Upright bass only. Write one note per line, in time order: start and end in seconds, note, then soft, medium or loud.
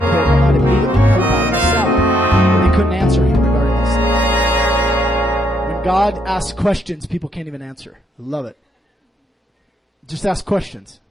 0.00 0.25 F2 medium
0.25 0.59 C#2 medium
0.59 0.80 C2 medium
0.94 1.14 G#1 loud
1.28 1.62 A#1 medium
1.62 1.96 D#2 medium
1.97 2.31 F2 medium
2.31 2.65 F#2 loud
2.65 2.99 D#2 medium
3.00 3.34 C2 loud
3.34 6.57 A#1 loud